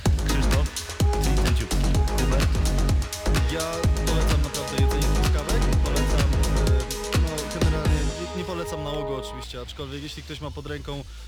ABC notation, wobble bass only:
X:1
M:4/4
L:1/16
Q:"Swing 16ths" 1/4=127
K:G#m
V:1 name="Wobble bass" clef=bass
G,,,3 G,,,2 z4 G,,,3 z2 F,,,2- | F,,, G,,,2 G,,,3 F,,,3 z2 G,,, z4 | G,,,3 G,,,2 z4 G,,,3 z2 F,,,2- | F,,, G,,,2 G,,,3 G,,,2 z8 |
G,,, z G,,,2 z12 |]